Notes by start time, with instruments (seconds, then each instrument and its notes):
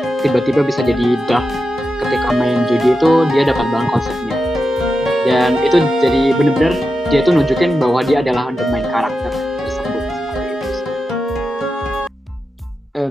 Already playing: koto C4 A#4, viola G#4
0.03 koto G#4, soprano saxophone C5
0.28 koto C4
0.53 koto G#4, soprano saxophone C#5
0.78 koto C4, soprano saxophone D#5
0.95 soprano saxophone G#5
1.03 koto G4, soprano saxophone G5
1.29 koto C4
1.54 koto G#4
1.78 koto C4
2.04 koto C4, soprano saxophone G#5
2.30 koto G#4, soprano saxophone D#5
2.56 koto C4
2.81 koto G#4, soprano saxophone F5
3.05 koto C4, soprano saxophone G5
3.30 koto G4, soprano saxophone A#5
3.55 koto C4
3.80 koto G#4
4.06 koto C4
4.30 koto C4, viola A#4, soprano saxophone D#5
4.55 koto G4, soprano saxophone C5
4.80 koto A#3
5.05 koto G4, soprano saxophone C#5
5.31 koto C4, soprano saxophone D#5
5.56 koto G4, soprano saxophone G5
5.80 koto C4, soprano saxophone F5
6.07 koto G4
6.31 koto A#3
6.50 soprano saxophone F5
6.56 koto C4, soprano saxophone D#5
6.81 koto G4
7.05 koto A#3
7.31 koto G4
7.56 koto C4
7.81 koto G4
8.07 koto C4
8.33 koto G4
8.57 koto A#3, soprano saxophone D#5
8.82 koto C4, viola G#4
9.08 koto G#4, soprano saxophone C5
9.34 koto C4
9.58 koto G4, soprano saxophone C#5
9.84 koto C4, soprano saxophone D#5
10.09 koto G#4, soprano saxophone F5
10.34 koto C4, soprano saxophone D#5
10.61 koto G4, soprano saxophone C5
10.85 koto C4, soprano saxophone C5
11.09 koto A#3, soprano saxophone A#4, viola C#5
11.35 koto G#4
11.61 koto C#4, soprano saxophone G#4
11.85 koto G#4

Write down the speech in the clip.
tiba-tiba bisa jadi dark ketika main judi itu dia dapat banget konsepnya. Dan itu jadi bener-bener dia itu nunjukin bahwa dia adalah the main karakter tersebut seperti itu sih. Eh,